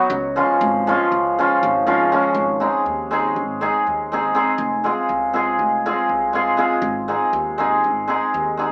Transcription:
Already playing: F#3
0.10 C#2
0.36 F3 G#3 C#4 F4
0.61 G#1
0.87 F3 G#3 C#4 F4
1.12 C#2
1.38 F3 G#3 C#4 F4
1.63 G#1
1.86 F3 G#3 C#4 F4
2.12 F3 G#3 C#4 F4
2.34 G#1
2.60 G#3 C4 D#4 G#4
2.86 D#2
3.11 G#3 C4 D#4 G#4
3.36 G#1
3.61 G#3 C4 D#4 G#4
3.87 D#2
4.12 G#3 C4 D#4 G#4
4.34 G#3 C4 D#4 G#4
4.58 F1
4.84 G#3 C4 F4 G#4
5.09 C2
5.33 G#3 C4 F4 G#4
5.59 F1
5.86 G#3 C4 F4 G#4
6.09 C2
6.33 G#3 C4 F4 G#4
6.57 G#3 C4 F4 G#4
6.82 G#1
7.08 G#3 C4 D#4 G#4
7.33 D#2
7.58 G#3 C4 D#4 G#4
7.84 G#1
8.08 G#3 C4 D#4 G#4
8.34 D#2
8.57 G#3 C4 D#4 G#4

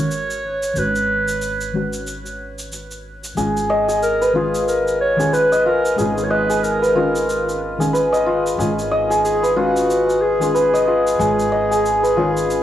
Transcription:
Already playing: G#1 D#3 G#3 C#4 C#5
0.00 F#4
0.11 shaker
0.31 shaker
0.63 shaker
0.74 G#1 D#3 G#3 C#4, shaker
0.78 F#4 B4
0.96 shaker
1.28 shaker
1.42 shaker
1.61 shaker
1.73 D#3 G#3 C#4 F#4
1.93 shaker
2.07 shaker
2.26 shaker
2.59 shaker
2.72 shaker
2.91 shaker
3.24 shaker
3.35 G#1 D#3 G#3 C#4 F4 G#4, shaker
3.57 shaker
3.70 D#5
3.88 G#4, shaker
4.03 A#4, shaker
4.21 B4, shaker
4.33 D#3 G#3 C#4 F4 G#4
4.55 shaker
4.68 A#4, shaker
4.88 shaker
5.01 C#5
5.16 D#3 G#3 C#4 F4 G#4, shaker
5.33 B4, shaker
5.52 D#5, shaker
5.66 F4 A#4
5.86 shaker
5.95 G#1 D#3 G#3 C#4 F4 G#4, shaker
6.18 shaker
6.24 C#5
6.30 B4 D#5
6.50 G#4, shaker
6.64 A#4, shaker
6.82 B4, shaker
6.95 D#3 G#3 C#4 F4
7.16 shaker
7.30 shaker
7.49 shaker
7.78 D#3 G#3 C#4 G#4, shaker
7.82 F4
7.93 B4, shaker
8.12 D#5, shaker
8.26 F4
8.47 shaker
8.57 G#1 D#3 G#3 C#4 F4 G#4, shaker
8.79 shaker
8.91 D#5
9.10 G#4, shaker
9.24 G#4, shaker
9.43 B4, shaker
9.56 D#3 G#3 C#4 F4 F#4
9.77 shaker
9.90 shaker
10.10 shaker
10.22 G#4
10.39 D#3 G#3 C#4 F4 G#4, shaker
10.55 B4, shaker
10.74 D#5, shaker
10.87 F4 G#4
11.07 shaker
11.18 G#1 D#3 G#3 C#4 F4 G#4, shaker
11.40 shaker
11.52 D#5
11.71 G#4, shaker
11.86 shaker
12.03 B4, shaker
12.16 D#3 G#3 C#4 F4
12.37 shaker
12.51 shaker

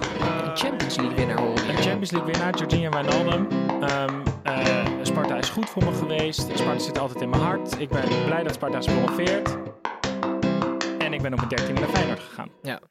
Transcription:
0.02 B3 D#4 B4, cajon slap, clap
0.06 D#3 F#3 B3
0.11 D#3 F#3 D#4 B4
0.15 B3 D#4 B4
0.19 B2 D#3 F#3 B3 D#4 B4, cajon bass
0.24 D#3 F#3 B3 D#4 B4
0.42 muted nylon-string guitar stroke
0.62 F#3 B3 D#4 B4
0.80 F#3 B3 D#4 B4, cajon slap, clap
1.00 F#3 B3 D#4 B4
1.18 B2 D#3 F#3 B3 D#4 B4, cajon bass
1.38 F#3 B3 D#4 B4
1.57 F#3 B3 D#4 B4, cajon slap, clap
1.68 D#3 F#3 B3 D#4 B4
1.73 D#3 F#3 B3 D#4 B4, cajon bass
1.77 B2 D#3 F#3 B3 D#4 B4
1.96 muted nylon-string guitar stroke
2.15 F#3 B3 D#4 B4
2.34 F#3 B3 D#4 B4, cajon slap, clap
2.54 F#3 B3 D#4 B4
2.72 muted nylon-string guitar stroke, cajon bass
3.03 E3 G3 C4 E4 C5
3.08 E3 G3 C4 E4 C5, cajon slap
3.12 C3 E3 G3 C4 E4 C5, clap
3.31 G3 C4 E4, cajon bass
3.50 C3 E3 G3 C4 E4 C5
3.69 G3 C4 E4 C5, cajon slap
3.87 muted nylon-string guitar stroke, cajon slap, clap
4.09 clap
4.26 muted nylon-string guitar stroke, cajon bass
4.56 E3 G3 C4 E4 C5
4.60 E3 G3 C4 E4 C5
4.65 C3 E3 G3 C4 E4 C5, cajon slap, clap
4.84 G3 C4 E4, cajon bass
5.05 C3 E3 G3 C4 E4 C5
5.24 G3 C4 E4 C5
5.42 muted nylon-string guitar stroke, cajon slap, clap
5.80 B2 D#3 F#3 B3 D#4 B4, cajon bass
6.00 F#3 B3 D#4 B4
6.19 muted nylon-string guitar stroke, cajon slap
6.38 F#3 B3 D#4 B4, cajon bass
6.50 D#3 F#3 B3 D#4 B4
6.54 F#3 B3 D#4 B4
6.58 B2 D#3 F#3 B3 D#4 B4
6.78 F#3 B3 D#4 B4
6.96 muted nylon-string guitar stroke, cajon slap
7.15 F#3 B3 D#4 B4
7.34 B2 D#3 F#3 B3 D#4 B4, cajon bass
7.53 F#3 B3 D#4 B4
7.72 muted nylon-string guitar stroke, cajon slap
7.91 F#3 B3 D#4 B4, cajon bass
7.97 D#3 F#3 B3 D#4 B4
8.01 D#3 F#3 B3 D#4 B4
8.06 D#3 F#3 B3 D#4 B4
8.11 B2 D#3 F#3 B3 D#4 B4
8.31 F#3 B3 D#4 B4
8.48 muted nylon-string guitar stroke, cajon slap
8.68 F#3 B3 D#4 B4
8.88 C3 E3 G3 C4 E4 C5, cajon bass
9.07 G3 C4 E4 C5, cajon slap
9.26 G3 C4 E4 C5, cajon slap, clap
9.46 cajon bass
9.65 muted nylon-string guitar stroke
10.04 G3 C4 E4 C5, cajon slap, clap
10.22 G3 C4 E4 C5
10.42 C3 E3 G3 C4 E4 C5, cajon slap
10.62 G3 C4 E4 C5, cajon slap
10.81 G3 C4 E4 C5, clap
11.01 clap
11.19 muted nylon-string guitar stroke, cajon bass
11.38 cajon bass
11.58 G3 C4 E4 C5, cajon bass, clap
11.76 G3 C4 E4 C5, cajon bass
11.83 D#3 F#3 B3 D#4 B4
11.88 D#3 F#3 B3 D#4 B4
11.92 D#3 F#3 B3 D#4 B4, clap
11.96 B2 D#3 F#3 B3 D#4 B4, cajon bass

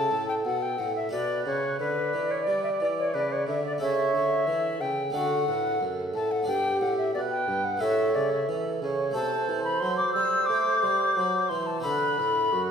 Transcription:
Already playing: C#3 A3 E4 A4 A5
0.11 A2
0.29 G5
0.45 B2 F#5
0.62 G5
0.78 A2 F#5
0.96 E5
1.09 B2 G4 B4 D5
1.46 C#3 C#5
1.79 D3 B4 D5
2.13 E3
2.31 C#5
2.47 G3 D5
2.64 E5
2.80 E3 D5
2.98 C#5
3.14 C#3 B4
3.32 C#5
3.47 D3 E5
3.67 D5
3.78 C#3 E4 A4 C#5 E5
4.14 D3
4.47 E3 A4
4.81 C#3 G5
5.10 D3 A3 D4 F#4 D5 F#5
5.15 D3
5.47 A2 B4
5.81 F#2 A4
6.14 A2 A5
6.31 F#5
6.43 B3 D4 D5
6.47 G2 G4 G5
6.81 A2 F#5
6.98 E5
7.14 B2 B4 D5
7.31 G5
7.48 G2
7.65 F#5
7.77 A3 C#4 A4 E5
7.82 A2 C#5
8.15 C#3 D5
8.33 E5
8.48 E3 A4
8.82 C#3 C#5
9.11 C3 A3 E4 A4 C5 A5
9.16 C3
9.48 E3
9.64 B5
9.80 F#3 C6
9.97 D6
10.13 G3 E6
10.46 A3 D6
10.83 G3
11.17 F#3
11.49 E3 C6
11.66 A5
11.80 C4 F#4 A4 B5
11.85 D3 B4
12.18 A2 A4
12.52 F#2 F#4

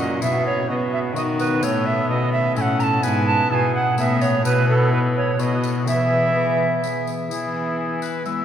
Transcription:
Already playing: F#2 G#2 A#2 C#4 E4 F#4
0.00 D#5
0.21 B2 B3 E4 F#4 G#4 E5, tambourine
0.46 C#5
0.68 B2 B3 F#4 D#5
0.93 E5
1.13 D#3 B3 F#4 D#5, tambourine
1.19 F#4
1.39 B4, tambourine
1.62 A2 A4 C#5, tambourine
1.86 E5
2.08 B2 C#4 E4 A4 D#5
2.32 E5
2.56 A2 C#4 E4 A4 G#5, tambourine
2.61 F#5
2.79 A5 A#5, tambourine
3.03 G#2 G#3 B3 B4 G#5, tambourine
3.27 A5
3.50 B2 B3 E4 G#4 B4 A5
3.54 G#5
3.75 F#5
3.97 A2 B3 E4 G#4 B4 E5, tambourine
4.21 C#5, tambourine
4.44 B2 B3 E4 B4, tambourine
4.69 A4
4.92 B3 E4 B4
5.17 C#5
5.39 B2 B3 F#4 B4 D#5, tambourine
5.64 tambourine
5.87 E3 B3 G#4 E5, tambourine
6.35 B3 G#4 B4
6.84 B3 G#4 B4, tambourine
7.07 tambourine
7.28 E3 B3 E4 G#4, tambourine
8.02 B4, tambourine
8.25 G#3 B3 E4 E5, tambourine

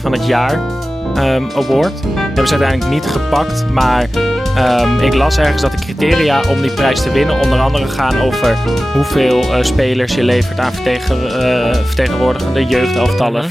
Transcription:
Already playing: A#1
0.03 E3 A3 D4 G4 C5
0.15 A#1 E3, open hi-hat
0.19 E4
0.49 D3 F3 G3 C4 F4 A#4, closed hi-hat
0.70 open hi-hat
0.82 E3 E4, closed hi-hat
1.02 B1 D3 G3 C4 F4 C5
1.15 D2 D3 D4, open hi-hat
1.49 snare
1.60 snare
1.70 E3 A3 D4 G4 C5, mid tom
1.82 snare
2.03 G2 C3 F3 A#3 D#4 G#4, kick, crash
2.14 D#2 G3 G4
2.35 G#3 G#4, kick, crash
2.48 F2 C3 F3 A#3 D#4 G#4, hi-hat pedal
2.70 kick, ride
2.80 D#2 F3 F4, hi-hat pedal, ride
3.03 D3 G3 C4 F4 G#4, ride
3.11 C2 D#3, ride
3.15 D#4
3.36 ride
3.48 A#1, snare
3.69 kick
3.80 A1 D#3 G#3 D4 G4 C5, hi-hat pedal, ride
4.01 ride
4.13 G#1 D3 G3 A#3 C4 F4 A#4, ride
4.36 C4 C5
4.45 G1, hi-hat pedal, ride
4.57 snare
4.66 muted upright bass stroke, snare, ride
4.78 A#1 G#3, hi-hat pedal, ride
4.84 G#4
4.99 C3 F3 A#3 D#4 G#4, kick, ride
5.12 C2 G3, ride
5.18 G4
5.33 kick
5.43 D2 D#3 G#3 D4 G4 C5, snare, ride
5.66 kick, ride
5.76 D#2, hi-hat pedal, high tom
5.89 high tom
5.98 D3 G3 C4 F4 A#4, high tom
6.10 G#2 C4 C5, kick, crash
6.30 A#3 A#4
6.44 G2, hi-hat pedal, ride
6.56 snare
6.67 snare
6.77 D#2 F3 G#3 A#3 D#4 G#4 D5, hi-hat pedal, ride
6.97 C4 C5, kick, crash
7.10 C2 D3 G3 C4 F4 A#4
7.32 kick
7.43 A#1, hi-hat pedal, ride
7.76 G1 D3 G3 C4 F4 G#4, ride
7.99 ride
8.09 G#1 C3 F3 G3 A#3 D#4 G4 G#4, ride
8.30 G#3 G#4, muted upright bass stroke, snare
8.43 A#1, hi-hat pedal, ride
8.55 snare
8.65 D3 G3 A#3 C4 F4 A#4, snare
8.77 D#2 G#3 G#4, hi-hat pedal, ride
9.10 D2 D#3 F#3 A3 C4 D4 F#4, ride
9.14 F#4
9.31 ride
9.43 C2, hi-hat pedal, ride
9.64 D#3 A3 C4 D4 F#4, snare, ride
9.75 A2
10.08 G2 F#3 B3 D4 E4 A4 C#5, ride
10.30 snare
10.40 F#2 E4, hi-hat pedal, ride
10.62 snare, ride
10.74 C#2 F#4, hi-hat pedal, ride
10.95 ride
11.07 D2 A3 D4 G4 C#5 E5, ride
11.11 A4
11.28 muted upright bass stroke, snare
11.39 B1, ride
11.62 A3 D4 G4 C#5 E5
11.72 C#2, hi-hat pedal, ride
11.94 ride
12.06 D2 F#3 B3 D4 E4 A4 C#5, ride
12.39 E2 G3 C#4 E4 F#4 B4 D5, hi-hat pedal, ride
12.72 F#2 F#4, hi-hat pedal, ride
12.84 snare
12.94 snare, ride
13.05 G2 G3 C#4 F#4 B4 D5, ride

